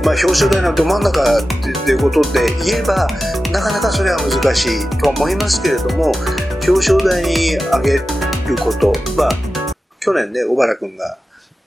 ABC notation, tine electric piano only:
X:1
M:4/4
L:1/16
Q:1/4=123
K:Bm
V:1 name="Tine electric piano"
[DFAc]3 [DFAc]8- [DFAc]3 [DFAc]2 | [B,EAB]3 [B,EAB]8- [B,EAB]3 [B,EAB]2 | [B,EAB]3 [B,EAB]8- [B,EAB]2 [B,EAB]3 | [DFAc]3 [DFAd]8- [DFAd]3 [DFAc]2 |
[DFAc]3 [DFAc]8- [DFAc]3 [DFAc]2 |]